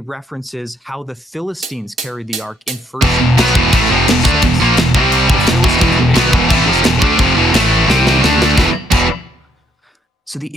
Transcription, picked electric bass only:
3.03 3.19 E1 medium
3.21 3.37 E1 medium
3.38 3.54 B1 loud
3.56 3.72 E1 loud
3.74 3.89 A1 loud
3.91 4.06 F1 medium
4.08 4.24 E1 medium
4.25 4.41 D2 loud
4.43 4.59 E1 medium
4.62 4.77 A#1 loud
4.79 4.94 E1 medium
4.95 5.27 C2 loud
5.30 5.46 G1 medium
5.49 5.64 E1 medium
5.64 5.80 E1 loud
5.82 5.98 E1 medium
6.00 6.16 E1 medium
6.16 6.32 B1 loud
6.34 6.50 E1 medium
6.51 6.67 A1 loud
6.69 6.84 F1 medium
6.85 7.01 E1 medium
7.02 7.18 D2 loud
7.19 7.36 F1 loud
7.36 7.52 E1 medium
7.53 7.86 A1 loud
7.88 8.20 C2 loud
8.24 8.56 D2 medium
8.58 8.67 E1 medium
8.92 9.08 E1 loud

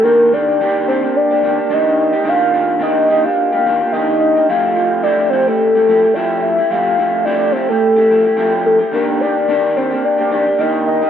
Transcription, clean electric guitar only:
0.03 0.31 D#3 medium
0.03 0.31 A#3 medium
0.03 0.32 D4 medium
0.03 0.32 G4 medium
0.32 0.59 D#3 medium
0.32 0.60 A#3 medium
0.32 0.60 D4 medium
0.32 0.60 G4 medium
0.60 0.86 D#3 medium
0.60 0.87 A#3 medium
0.60 0.88 D4 medium
0.60 0.88 G4 medium
0.87 1.03 D#3 medium
0.87 1.03 A#3 medium
0.87 1.03 D4 medium
0.87 1.02 G4 medium
1.03 1.31 A#3 soft
1.03 1.31 D4 soft
1.03 1.29 G4 medium
1.30 1.42 A#3 soft
1.30 1.43 D4 soft
1.30 1.43 G4 soft
1.42 1.58 D#3 medium
1.42 1.58 A#3 medium
1.42 1.57 D4 medium
1.42 1.56 G4 medium
1.58 1.69 A#3 soft
1.58 1.70 D4 soft
1.58 1.70 G4 soft
1.69 2.13 D#3 medium
1.69 2.13 A#3 medium
1.69 2.12 D4 medium
1.69 2.11 G4 medium
2.13 2.23 A#3 soft
2.13 2.24 D4 soft
2.13 2.24 G4 medium
2.24 2.51 D#3 medium
2.24 2.51 A#3 medium
2.24 2.52 D4 medium
2.24 2.53 G4 medium
2.52 2.78 D#3 soft
2.52 2.78 A#3 medium
2.52 2.79 D4 medium
2.52 2.80 G4 medium
2.79 3.07 D#3 medium
2.79 3.08 A#3 medium
2.79 3.08 D4 medium
2.79 3.09 G4 medium
3.08 3.24 D#3 medium
3.08 3.24 A#3 medium
3.08 3.23 D4 medium
3.08 3.23 G4 medium
3.24 3.53 A#3 soft
3.24 3.52 D4 soft
3.24 3.51 G4 medium
3.52 3.65 A#3 soft
3.52 3.65 D4 soft
3.52 3.65 G4 medium
3.65 3.81 D#3 medium
3.65 3.81 A#3 medium
3.65 3.80 D4 medium
3.65 3.79 G4 medium
3.80 3.92 A#3 soft
3.80 3.93 D4 soft
3.80 3.93 G4 soft
3.93 4.36 D#3 medium
3.93 4.36 A#3 medium
3.93 4.36 D4 medium
3.93 4.34 G4 medium
4.35 4.49 A#3 soft
4.35 4.49 D4 soft
4.35 4.48 G4 medium
4.49 4.74 F3 medium
4.49 4.75 A3 medium
4.49 4.75 E4 medium
4.49 4.77 G4 medium
4.76 5.02 F3 medium
4.76 5.02 A3 medium
4.76 5.03 E4 soft
4.76 5.03 G4 medium
5.03 5.30 F3 medium
5.03 5.30 A3 medium
5.03 5.32 E4 medium
5.03 5.32 G4 medium
5.32 5.47 F3 medium
5.32 5.47 A3 soft
5.32 5.47 E4 medium
5.32 5.46 G4 medium
5.47 5.75 A3 soft
5.47 5.75 E4 soft
5.47 5.74 G4 medium
5.75 5.87 A3 soft
5.75 5.88 E4 soft
5.75 5.88 G4 soft
5.87 6.03 F3 medium
5.87 6.04 A3 medium
5.87 6.02 E4 medium
5.87 6.01 G4 medium
6.02 6.14 A3 soft
6.02 6.15 E4 soft
6.02 6.15 G4 soft
6.15 6.58 F3 medium
6.15 6.59 A3 medium
6.15 6.58 E4 medium
6.15 6.57 G4 medium
6.58 6.70 A3 soft
6.58 6.70 E4 soft
6.58 6.71 G4 soft
6.70 6.96 F3 medium
6.70 6.97 A3 medium
6.70 6.97 E4 medium
6.70 6.98 G4 medium
6.97 7.24 F3 medium
6.97 7.25 A3 medium
6.97 7.26 E4 medium
6.97 7.26 G4 medium
7.26 7.52 F3 medium
7.26 7.54 A3 medium
7.26 7.54 E4 medium
7.26 7.55 G4 medium
7.54 7.69 F3 medium
7.54 7.70 A3 medium
7.54 7.69 E4 medium
7.54 7.68 G4 medium
7.69 7.97 A3 soft
7.69 7.96 E4 medium
7.69 7.95 G4 soft
7.96 8.09 A3 soft
7.96 8.10 E4 soft
7.96 8.09 G4 medium
8.10 8.25 F3 medium
8.10 8.25 A3 medium
8.10 8.24 E4 medium
8.10 8.23 G4 medium
8.25 8.36 A3 soft
8.25 8.36 E4 soft
8.25 8.37 G4 soft
8.37 8.80 F3 medium
8.37 8.80 A3 medium
8.37 8.80 E4 medium
8.37 8.78 G4 medium
8.79 8.92 A3 soft
8.79 8.93 E4 soft
8.79 8.92 G4 soft
8.91 9.19 D#3 medium
8.91 9.20 A#3 medium
8.91 9.20 D4 medium
8.91 9.21 G4 medium
9.20 9.47 D#3 soft
9.20 9.47 A#3 medium
9.20 9.48 D4 medium
9.20 9.49 G4 medium
9.48 9.74 D#3 medium
9.48 9.75 A#3 medium
9.48 9.75 D4 medium
9.48 9.76 G4 medium
9.75 9.91 D#3 medium
9.75 9.92 A#3 medium
9.75 9.91 D4 medium
9.75 9.90 G4 medium
9.91 10.20 A#3 soft
9.91 10.18 D4 medium
9.91 10.17 G4 medium
10.18 10.30 A#3 soft
10.18 10.31 D4 soft
10.18 10.31 G4 medium
10.30 10.47 D#3 medium
10.30 10.47 A#3 medium
10.30 10.47 D4 medium
10.30 10.45 G4 medium
10.46 10.58 A#3 soft
10.46 10.58 D4 soft
10.46 10.59 G4 soft
10.59 11.02 D#3 medium
10.59 11.02 A#3 medium
10.59 11.01 D4 medium
10.59 11.00 G4 medium
11.01 11.09 A#3 soft
11.01 11.09 D4 soft
11.01 11.09 G4 soft

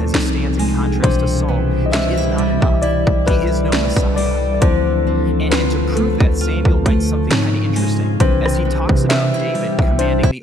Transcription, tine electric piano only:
0.00 0.10 A4 medium
0.00 0.16 B4 medium
0.14 1.00 F3 medium
0.14 1.00 C4 medium
0.14 1.00 D#4 medium
1.03 1.65 B2 medium
1.03 1.65 E3 medium
1.03 1.65 D4 medium
1.03 1.89 C5 loud
1.86 1.93 D#5 medium
1.92 2.78 E5 loud
2.82 3.28 D5 loud
3.27 4.13 B4 loud
4.16 4.53 D5 loud
4.54 4.61 D5 medium
4.61 5.92 F3 medium
4.61 5.92 C4 medium
4.61 5.93 E4 medium
4.61 5.54 C5 loud
5.51 5.93 B4 medium
5.96 7.26 A4 medium
7.31 8.16 F3 medium
7.31 8.17 C4 medium
7.31 8.17 D#4 medium
8.20 9.51 E3 medium
8.20 9.51 D4 medium
8.20 9.51 B4 medium
8.20 9.12 C5 loud
9.09 9.95 E5 loud
9.99 10.31 C5 loud

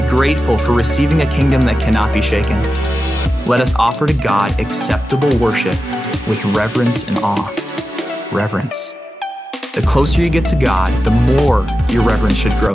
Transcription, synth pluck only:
0.00 0.14 C#5 medium
0.28 0.45 C#5 medium
0.58 0.76 C#5 medium
0.90 1.07 C#5 medium
1.20 1.37 E5 medium
1.52 1.68 E5 medium
1.82 1.99 E5 medium
2.13 2.24 D5 medium
2.64 3.18 A#4 medium
3.26 3.43 E5 medium
3.57 3.74 E5 medium
3.87 4.05 E5 medium
4.19 4.36 E5 medium
4.49 4.66 F#5 medium
4.81 4.97 G5 medium
5.11 5.28 G5 medium
5.42 5.53 F#5 medium
5.93 6.47 F#5 loud
6.54 6.72 C#5 loud
6.86 7.03 C#5 medium
7.16 7.33 C#5 medium
7.48 7.64 C#5 loud
7.78 7.95 E5 medium
8.10 8.26 E5 loud
8.39 8.57 E5 loud
8.71 8.82 D5 medium
9.22 9.76 G5 loud
9.83 10.00 E5 loud
10.15 10.32 E5 medium
10.45 10.62 E5 loud
10.76 10.93 E5 medium
11.06 11.24 F#5 medium
11.38 11.55 G5 medium
11.68 11.85 G5 medium
12.00 12.10 F#5 medium
12.51 12.67 F#5 loud

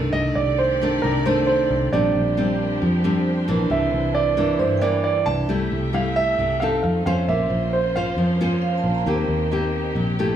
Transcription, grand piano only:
0.13 0.36 D#5 loud
0.35 0.59 D5 medium
0.58 1.05 C5 medium
1.02 1.26 A#4 medium
1.26 1.45 C5 medium
1.47 1.89 C5 medium
1.93 2.78 D5 medium
3.71 4.17 E5 medium
4.14 4.61 D5 loud
4.59 4.83 C5 medium
4.82 5.02 D5 medium
5.04 5.27 D5 medium
5.26 5.95 A5 loud
5.94 6.17 F5 medium
6.16 6.62 E5 loud
6.60 6.81 F5 medium
6.83 7.04 F5 medium
7.06 7.29 F5 medium
7.28 7.74 E5 medium
7.73 7.94 C5 medium
7.96 10.36 F5 loud

